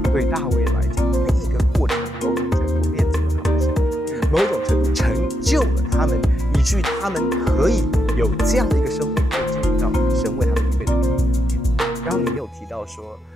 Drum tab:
HH |--x---x---x---x-|--x---x---x---x-|--x---x---x---x-|--x---x---x---x-|
SH |xxxxxxxxxxxxxxxx|xxxxxxxxxxxxxxxx|xxxxxxxxxxxxxxxx|xxxxxxxxxxxxxxxx|
CP |------------x---|------------x---|------------x---|------------x---|
SD |----r-------r--r|----r-r----r----|----r----------r|----r-r----r----|
BD |o-------o-oo----|o--o----o--o----|o-------o-o-----|o--o----o--o----|

HH |--x---x---x---x-|
SH |xxxxxxxxxxxxxxxx|
CP |------------x---|
SD |----r-------r--r|
BD |----------------|